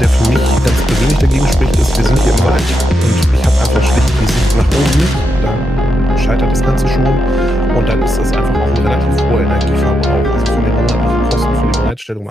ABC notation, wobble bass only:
X:1
M:4/4
L:1/16
Q:1/4=141
K:Fm
V:1 name="Wobble bass" clef=bass
C,,4- C,, z2 F,,,3 F,,,2 F,,,4 | F,,,4 A,,,2 F,, C,,4 z4 C,,- | C,,4- C,, z2 F,,,2 z3 C,,2 z2 | F,,,16- |
F,,,16 | D,,16 | B,,,16 |]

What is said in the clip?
der für mich ganz persönlich dagegen spricht, ist, wir sind hier im Wald und ich habe einfach schlicht die Sicht nach oben nicht. Da scheitert das Ganze schon. Und dann ist es einfach auch ein relativ hoher Energieverbrauch. Also von den monatlichen Kosten für die Bereitstellung